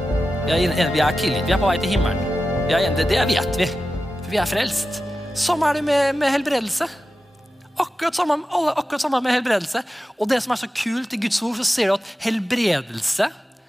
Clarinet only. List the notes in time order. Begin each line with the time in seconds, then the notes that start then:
Already playing: C5
0.10 D5
0.70 D#5
1.94 D5
3.16 C5
4.38 D5
5.60 C5
6.84 G#4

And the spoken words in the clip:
Vi er, vi er tilgitt. Vi er på vei til himmelen. det, det vet vi. For vi er frelst. Sånn er det med, med helbredelse. Akkurat samme, alle, akkurat samme med helbredelse. Og det som er så kult i Guds ord, så ser du at helbredelse